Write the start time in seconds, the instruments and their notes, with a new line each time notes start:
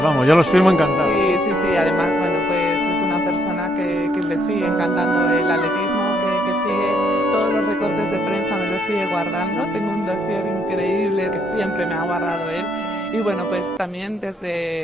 Already playing: clarinet F#3, french horn A3, oboe D5, flute A5
0.21 clarinet A3
0.46 bassoon E2, clarinet G3, french horn C#4, oboe C#5, flute G5
0.72 clarinet C#4
0.99 clarinet E4
1.24 clarinet G4
1.50 bassoon F#2, clarinet F#3, french horn D4, oboe B4, flute A5
1.76 clarinet A3
2.02 clarinet D4, oboe A4
2.28 clarinet F#4
2.54 clarinet D4
2.80 clarinet A3
3.05 clarinet F#3
3.31 clarinet A3
3.58 clarinet D4
3.83 clarinet F#4
4.09 clarinet D4
4.35 clarinet A3
4.61 bassoon B2, clarinet F#3, oboe F#5, flute B5
4.86 clarinet B3
5.12 clarinet D4
5.38 clarinet F#4
5.63 clarinet D4, oboe D5
5.88 clarinet B3
6.15 clarinet F#3
6.42 clarinet B3
6.68 bassoon G2, clarinet G3, french horn D4, oboe C#5
6.97 clarinet B3
7.24 clarinet D4
7.51 clarinet E4, oboe B4
7.80 bassoon A2, clarinet E3, oboe A4, flute A5
8.10 clarinet A3
8.38 clarinet D4
8.69 clarinet E4
8.96 french horn D4, clarinet D4
9.25 clarinet A3
9.52 clarinet E3, french horn E4
9.81 clarinet A3
10.09 bassoon A2, clarinet E3, french horn F#4
10.38 clarinet A3
10.65 clarinet C#4, french horn G4
10.94 clarinet E4
11.22 bassoon D2, clarinet F#3, french horn D4, oboe F#5
11.51 clarinet A3
11.79 clarinet D4
12.05 clarinet F#4
12.29 clarinet D4, oboe E5
12.56 clarinet A3
12.82 clarinet F#3
13.07 clarinet A3
13.31 bassoon G2, clarinet B3, oboe D5, flute B5
13.59 clarinet D4